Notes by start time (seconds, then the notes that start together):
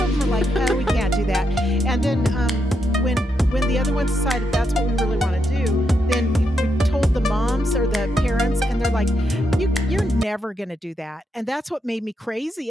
Already playing: G1 G3 D4 F4 A#4 D5, downlifter
0.21 closed hi-hat
0.44 closed hi-hat
0.67 finger snap, closed hi-hat
0.89 G1 D#5, kick, closed hi-hat
1.01 closed hi-hat
1.12 F5, closed hi-hat
1.35 G5, closed hi-hat
1.57 C2 C3 A#3 D#4 F5, closed hi-hat
1.80 closed hi-hat
2.03 C3, closed hi-hat
2.14 C2
2.26 C2, kick, closed hi-hat
2.49 finger snap, closed hi-hat
2.71 C2, kick, closed hi-hat
2.83 closed hi-hat
2.94 D#5, closed hi-hat
3.17 C2 D5, kick, closed hi-hat
3.40 G1 D4 F4 A#4, kick, closed hi-hat
3.62 D5, closed hi-hat
3.85 closed hi-hat
4.08 closed hi-hat
4.30 finger snap, closed hi-hat
4.53 G1 D#5, kick, closed hi-hat
4.64 closed hi-hat
4.76 F5, closed hi-hat
4.98 G5, closed hi-hat
5.21 D2 D3 A3 C4 F#4 F#5, closed hi-hat
5.44 closed hi-hat
5.67 closed hi-hat
5.89 D2, kick, closed hi-hat
6.12 D5, finger snap, closed hi-hat
6.35 D2, kick, closed hi-hat
6.58 C5, closed hi-hat
6.80 D2 D5, kick, closed hi-hat
7.03 G1 G3 D4 F4 A#4, kick, closed hi-hat
7.25 D5, closed hi-hat
7.48 closed hi-hat
7.71 closed hi-hat
7.94 finger snap, closed hi-hat
8.17 G1 D#5, kick, closed hi-hat
8.28 closed hi-hat
8.39 F5, closed hi-hat
8.62 G5, closed hi-hat
8.84 C2 C3 A#3 D#4 F5, closed hi-hat
9.07 closed hi-hat
9.30 C3, closed hi-hat
9.42 C2
9.53 C2, kick, closed hi-hat
9.76 finger snap, closed hi-hat
9.98 C2, kick, closed hi-hat
10.10 closed hi-hat